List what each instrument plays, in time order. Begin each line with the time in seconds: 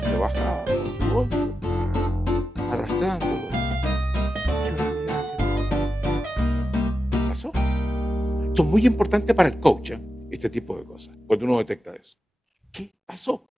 Already playing: upright bass C2
0.02 steel-string acoustic guitar C3 G3 A#3 D#4 G4 D5
0.34 steel-string acoustic guitar C3 G3 A#3 D#4 G4 D5
0.66 upright bass G1, steel-string acoustic guitar C3 F3 C4 D4 G4 C5
0.85 steel-string acoustic guitar G4
0.99 upright bass G#1, steel-string acoustic guitar C3 F3 C4 D4 G4
1.30 upright bass G1, steel-string acoustic guitar C3 F3 C4 D4 G4
1.62 upright bass F1, steel-string acoustic guitar F3 C4 D4 A4
1.94 steel-string acoustic guitar F3 C4 D4 A4
2.26 steel-string acoustic guitar F3 C4 D4 A4
2.55 upright bass G1, steel-string acoustic guitar D3 F3 B3 D4 G4
2.88 steel-string acoustic guitar D3 F3 B3 D4 G4
3.20 steel-string acoustic guitar D3 F3 B3 D4 G4 G5
3.49 upright bass C2, steel-string acoustic guitar C3 G3 A#3 D#4 G4
3.54 steel-string acoustic guitar F5
3.71 steel-string acoustic guitar F5
3.83 steel-string acoustic guitar C3 G3 A#3 D#4 G4 D#5
4.14 steel-string acoustic guitar C3 G3 A#3 D#4 G4 D#5
4.35 steel-string acoustic guitar D#5
4.45 upright bass D2, steel-string acoustic guitar D3 A3 C4 F#4 A4 D5
4.64 steel-string acoustic guitar A4
4.78 steel-string acoustic guitar D3 A3 C4 F#4 A4
5.08 steel-string acoustic guitar D3 A3 C4 F#4 A4 F#5
5.38 upright bass G1, steel-string acoustic guitar D3 F3 B3 D4 G4 F5
5.57 steel-string acoustic guitar D#5
5.71 steel-string acoustic guitar D3 F3 B3 D4 G4 D5
6.03 steel-string acoustic guitar D3 F3 B3 D4 G4 D5
6.24 steel-string acoustic guitar D#5
6.36 upright bass C2, steel-string acoustic guitar C3 G3 A#3 D#4 G4
6.73 steel-string acoustic guitar C3 G3 A#3 D#4 G4
7.12 steel-string acoustic guitar C3 G3 A#3 D#4 G4
7.54 upright bass C2, steel-string acoustic guitar C3 G3 A#3 D#4 G4 G5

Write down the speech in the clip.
se bajaba con su bolso, arrastrándolo. Y, yo la miraba y decía, pero, ¿qué pasó? Esto es muy importante para el coach, ¿eh? este tipo de cosas, cuando uno detecta eso. ¿Qué pasó?